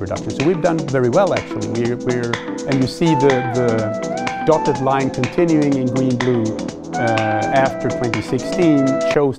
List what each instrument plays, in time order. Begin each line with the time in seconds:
Already playing: analog synth pad G#3 D4 E4 B4
0.05 detuned saw bass B1, cabasa
0.16 synth pluck E3, cabasa
0.30 closed hi-hat, cabasa
0.40 synth pluck E3, finger snap, kick, closed hi-hat, cabasa
0.54 synth pluck D4
0.64 detuned saw bass A1, cabasa
0.78 synth pluck F#3, closed hi-hat, cabasa
0.88 synth pluck E3, analog synth pad A3 C4, kick, closed hi-hat, cabasa
1.04 cabasa
1.13 synth pluck E3, cabasa
1.27 closed hi-hat, cabasa
1.36 synth pluck E3, finger snap, kick, closed hi-hat, cabasa
1.51 synth pluck E4
1.61 detuned saw bass A1, cabasa
1.75 detuned saw bass A1, synth pluck G3, kick, closed hi-hat, cabasa
1.85 synth pluck G3, kick, closed hi-hat, cabasa
2.00 cabasa
2.09 synth pluck E3, cabasa
2.23 kick, closed hi-hat, cabasa
2.33 synth pluck E3, finger snap, kick, closed hi-hat, cabasa
2.48 detuned saw bass C2, synth pluck D4
2.58 cabasa
2.72 synth pluck G3, finger snap, closed hi-hat, cabasa
2.81 synth pluck E3, analog synth pad G3 B3, kick, closed hi-hat, cabasa
2.97 cabasa
3.05 synth pluck E3, bansuri A5, cabasa
3.20 closed hi-hat, cabasa
3.29 synth pluck E3, bansuri G5, finger snap, kick, closed hi-hat, cabasa
3.44 synth pluck E4
3.54 detuned saw bass E2, bansuri E5, cabasa
3.68 detuned saw bass E2, synth pluck G3, closed hi-hat, cabasa
3.78 synth pluck G3, kick, closed hi-hat, mid tom, cabasa
3.92 detuned saw bass B1, cabasa
4.03 synth pluck E3, cabasa
4.17 bansuri G5, closed hi-hat, cabasa
4.27 synth pluck E3, finger snap, kick, closed hi-hat, cabasa
4.41 synth pluck B3
4.51 detuned saw bass D2, bansuri A5, cabasa
4.65 synth pluck G3, closed hi-hat, cabasa
4.75 synth pluck E3, analog synth pad A3 D4 F#4 C5, kick, closed hi-hat, cabasa
4.90 cabasa
4.99 synth pluck E3, cabasa
5.14 closed hi-hat, cabasa
5.23 synth pluck E3, finger snap, kick, closed hi-hat, cabasa
5.38 synth pluck E4
5.48 detuned saw bass D2, cabasa
5.62 detuned saw bass D2, synth pluck F#3, kick, closed hi-hat, cabasa
5.72 synth pluck F#3, kick, closed hi-hat, cabasa
5.86 detuned saw bass D1, cabasa
5.96 synth pluck E3, cabasa
6.10 kick, closed hi-hat, mid tom, cabasa
6.20 synth pluck E3, finger snap, kick, closed hi-hat, cabasa
6.34 synth pluck B3
6.45 detuned saw bass E2, cabasa
6.59 synth pluck F#3, closed hi-hat, cabasa
6.68 synth pluck E3, analog synth pad G#3 E4 B4, kick, closed hi-hat, cabasa
6.84 cabasa
6.93 synth pluck E3, bansuri F#5, cabasa
7.05 bansuri G5, closed hi-hat, cabasa
7.17 synth pluck E3, finger snap, kick, closed hi-hat, cabasa
7.31 synth pluck E4
7.41 detuned saw bass E2, cabasa
7.55 detuned saw bass E2, synth pluck F#3, closed hi-hat, cabasa
7.65 synth pluck F#3, bansuri F#5, kick, closed hi-hat, mid tom, cabasa
7.70 bansuri E5
7.79 detuned saw bass B1, cabasa
7.90 synth pluck E3, cabasa
8.04 closed hi-hat, cabasa
8.14 synth pluck E3, finger snap, kick, closed hi-hat, cabasa
8.28 synth pluck B3
8.38 detuned saw bass A1, bansuri E5, cabasa
8.52 synth pluck F#3, closed hi-hat, cabasa
8.62 synth pluck E3, analog synth pad A3 C4 E4, kick, closed hi-hat, cabasa
8.77 cabasa
8.87 synth pluck E3, cabasa
9.01 closed hi-hat, cabasa
9.11 synth pluck E3, finger snap, kick, closed hi-hat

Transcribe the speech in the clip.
reduction. So we've done very well, actually. We're, we're, and you see the, the dotted line continuing in green blue uh, after 2016 shows